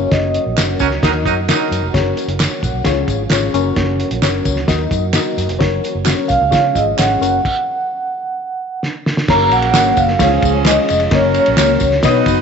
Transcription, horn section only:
0.80 0.87 F#3 medium
0.80 0.88 C#4 medium
0.80 0.87 A#4 medium
1.02 1.11 F#3 medium
1.02 1.10 D#4 medium
1.02 1.10 A#4 medium
1.25 1.33 F#3 medium
1.25 1.33 D#4 medium
1.25 1.33 A#4 medium
1.50 1.93 F#3 medium
1.50 1.93 D#4 medium
1.50 1.93 A#4 medium
9.29 9.97 C#3 medium
9.29 9.97 A#3 medium
9.29 9.97 F#4 medium
10.20 10.89 F3 medium
10.20 10.89 C#4 medium
10.20 10.88 G#4 medium
11.13 11.80 F#3 medium
11.13 11.80 C#4 medium
11.13 11.80 A#4 medium
12.04 12.42 F#3 medium
12.04 12.42 D#4 medium
12.04 12.42 B4 medium

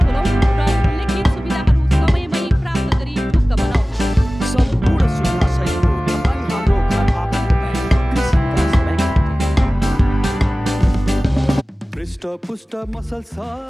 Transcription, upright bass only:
0.01 0.22 E1 loud
0.25 0.40 G1 medium
0.43 0.85 A1 medium
0.85 1.20 B1 medium
1.26 1.61 B1 medium
1.68 1.93 C2 loud
1.93 2.07 D2 medium
2.09 2.45 E2 medium
2.51 2.86 C2 medium
2.92 3.28 B1 medium
3.34 3.55 G1 loud
3.58 3.73 B1 medium
3.75 4.11 A1 medium
4.17 4.52 G1 medium
4.59 4.79 A1 medium
4.83 4.98 B1 medium
5.00 5.21 D2 loud
5.24 5.39 B1 medium
5.42 5.63 C2 medium
5.66 5.81 E2 medium
5.84 6.19 D2 medium
6.25 6.69 D#2 medium
6.67 6.88 E1 loud
6.91 7.06 G1 medium
7.08 7.50 A1 medium
7.50 7.85 B1 medium
7.92 8.27 B1 medium
8.33 8.54 C2 loud
8.57 8.72 D2 medium
8.75 9.10 E2 loud
9.16 9.52 D2 medium
9.58 9.93 F#1 medium
9.99 10.20 G1 loud
10.24 10.39 B1 medium
10.42 10.77 A1 medium
10.83 11.19 G1 medium
11.25 11.60 C#2 medium

